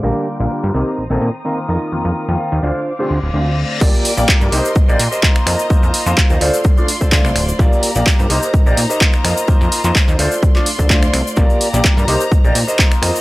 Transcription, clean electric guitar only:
X:1
M:4/4
L:1/16
Q:"Swing 16ths" 1/4=127
K:Cdor
V:1 name="Clean electric guitar"
[DGB]2 z4 [CEB]2 z [CEB] z2 [CEB] z [EFB]2- | [EFB]3 z3 [DFc]2 z [DFc] z2 [DFc] z3 | [FGBd]2 z3 [FGBd] [GBce]4 z [GBce]2 z [FBce]2- | [FBce]4 z [FBce] [FAcd]4 z [FAcd]2 z3 |
[FGBd]2 z3 [FGBc] [GBce]4 z [GBce]2 z [FBce]2- | [FBce]4 z [FBce] [FAcd]4 z [FAcd]2 z3 | [FGBd]2 z3 [FGBd] [GBce]4 z [GBce]2 z [FBce]2 |]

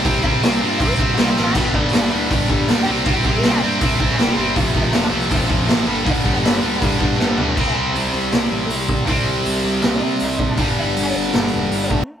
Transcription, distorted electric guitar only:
X:1
M:4/4
L:1/8
Q:1/4=159
K:C
V:1 name="Distorted electric guitar" clef=bass
[C,G,C] [C,G,C] [C,G,C] [C,G,C] [C,G,C] [C,G,C] [C,G,C] [C,G,C] | [G,,D,G,] [G,,D,G,] [G,,D,G,] [G,,D,G,] [G,,D,G,] [G,,D,G,] [G,,D,G,] [C,G,C] | [C,G,C] [C,G,C] [C,G,C] [C,G,C] [C,G,C] [C,G,C] [C,G,C] [C,G,C] | [F,,C,F,] [F,,C,F,] [F,,C,F,] [F,,C,F,] [F,,C,F,] [F,,C,F,] [F,,C,F,] [G,,D,G,] |
[G,,D,G,] [G,,D,G,] [G,,D,G,] [G,,D,G,] [G,,D,G,] [G,,D,G,] [G,,D,G,] [G,,D,G,] | [K:Clyd] [C,G,C]8 | [C,G,C]8 | [G,,D,G,]8 |]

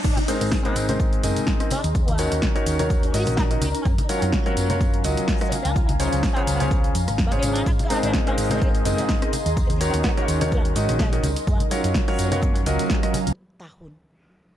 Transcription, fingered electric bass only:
X:1
M:4/4
L:1/16
Q:"Swing 16ths" 1/4=126
K:Abmix
V:1 name="Fingered electric bass" clef=bass
A,,, z2 A,,, z2 A,,,4 G,,, z4 E,,- | E,, E,,2 E,, z2 E,,4 A,, B,,,3 D,, z | G,, z2 G,, z2 G,,4 D,, z4 D,,- | D,, D,,2 D,, z2 D,,4 F,, A,,, F,, A,,, A,,,2 |
z3 A,,, z2 A,,,4 G,,, z4 E,,- | E,, E,,2 E,, z2 E,,4 A,, B,,,3 D,, z | G,, z2 G,, z2 G,,4 D,, z4 D,, |]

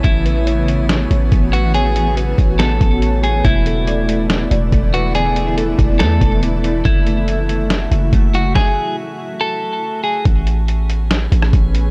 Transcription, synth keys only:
X:1
M:4/4
L:1/8
Q:1/4=141
K:A
V:1 name="Synth keys"
[B,c] B c B,2 c B, B | c B, B c B,2 c B, | A, A d A,2 d A, B | d A, A d A,2 d A, |
A, A e A,2 e A, F- | F4- F z3 | z8 |]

